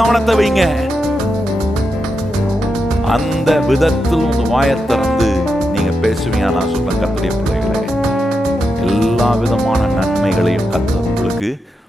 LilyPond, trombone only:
\new Staff \with { instrumentName = "Trombone" } { \time 4/4 \key d \minor \tempo 4 = 105 a8 c'4 d'8 a8 g8 a4 | g8 bes4 c'8 d'8 c'8 bes4 | a8 c'4 d'8 b8 r8 b4 | a8 g8 a8 a16 cis'4~ cis'16 bes4 |
a8 c'4 d'8 a8 g8 bes4 | }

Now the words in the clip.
கவனத்தை வைங்க. அந்த விதத்தில் உங்கள் வாயை திறந்து நீங்கள் பேசுவீங்க. நான் சொல்கிறேன் கத்துடைய பிள்ளைகளே எல்லா விதமான நன்மைகளையும் கத்தர் உங்களுக்கு